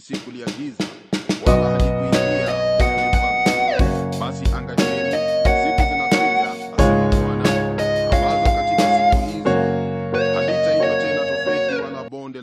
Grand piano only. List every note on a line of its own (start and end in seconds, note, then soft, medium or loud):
1.46 3.76 B1 medium
1.46 3.76 F#2 medium
1.46 1.95 B3 loud
1.46 1.96 F#4 loud
1.46 1.96 D#5 loud
2.13 2.62 B3 medium
2.13 2.62 F#4 medium
2.13 2.63 D#5 medium
2.79 3.29 B3 medium
2.79 3.29 F#4 medium
2.79 3.29 D#5 medium
3.45 3.79 B3 medium
3.45 3.79 F#4 medium
3.45 3.80 D#5 medium
3.79 6.42 F#2 medium
3.79 6.42 C#3 medium
3.79 4.59 A#3 medium
3.79 4.60 F#4 medium
3.79 4.60 C#5 medium
4.79 5.28 A#3 medium
4.79 5.29 F#4 medium
4.79 5.29 C#5 medium
5.45 5.95 A#3 medium
5.45 5.95 F#4 medium
5.45 5.95 C#5 medium
6.12 6.62 A#3 medium
6.12 6.62 F#4 medium
6.12 6.62 C#5 medium
6.78 9.42 C#2 medium
6.78 9.41 G#2 medium
6.78 7.28 G#3 loud
6.78 7.28 F4 loud
6.78 7.29 C#5 loud
7.45 7.95 G#3 medium
7.45 7.95 F4 medium
7.45 7.95 C#5 medium
8.11 8.61 G#3 medium
8.11 8.62 F4 medium
8.11 8.62 C#5 medium
8.79 9.28 G#3 medium
8.79 9.29 F4 medium
8.79 9.29 C#5 medium
9.45 12.08 F#2 medium
9.45 12.08 C#3 medium
9.45 9.95 A#3 loud
9.45 9.95 F#4 medium
9.45 9.96 C#5 loud
10.12 10.62 A#3 medium
10.12 10.62 F#4 medium
10.12 10.62 C#5 medium
10.79 11.28 A#3 medium
10.79 11.29 F#4 medium
10.79 11.29 C#5 medium
11.46 11.95 A#3 medium
11.46 11.96 F#4 medium
11.46 11.96 C#5 medium